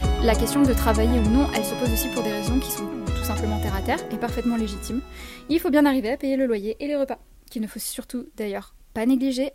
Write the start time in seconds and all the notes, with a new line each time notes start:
Already playing: B1 C#3 G#3 C#4 E4 F#4 G#4 C#5 E5 F#5
0.03 G#4 C#6, kick, shaker
0.19 C#6, mid tom
0.34 C#4 C#6, shaker
0.64 C#2 C#4 C#5 E5, kick, mid tom, shaker
0.80 C#6
0.94 E4 F#5 C#6, shaker
1.10 G#5, mid tom
1.18 A5
1.25 G#4 G#5, kick, shaker
1.41 C#6
1.55 C#5, mid tom, shaker
1.71 C#5
1.86 E4 C#5 A5, kick, shaker
2.01 mid tom
2.16 C#5 G#5 C#6, shaker
2.31 E6
2.46 G#4 C#6, kick, mid tom, shaker
2.61 C#6
2.77 E4 C#6, shaker
2.92 mid tom
3.06 E2 E3 B3 B4 E5, kick, shaker
3.22 G#5
3.28 B3
3.36 E4 F#5 G#5, mid tom, shaker
3.52 F#5
3.68 F#4, kick, shaker
3.83 G#5, mid tom
3.98 G#4 B4, shaker
4.13 B4
4.17 F#4
4.28 B4 E5, kick, mid tom, shaker
4.58 B1 G#4 G#5, shaker
4.74 B5, mid tom
4.89 F#4 G#5, kick, shaker
5.04 G#5
5.19 B3 D#5 G#5, mid tom, shaker
5.49 B1 B2 B3 B4 C#5, kick, shaker
5.64 F#5, mid tom
5.79 C#4 F#5, shaker
5.95 D#5
6.10 D#4, kick, mid tom, shaker
6.26 F#5
6.40 F#4 B4, shaker
6.55 D#4 B4 C#5, mid tom
6.70 C#4 B4, kick, shaker
7.00 F#1 F#4 F#5, mid tom, shaker
7.16 B5
7.31 F#1 D#4 F#5, kick, shaker
7.46 F#5, mid tom
7.61 C#4 F#5, shaker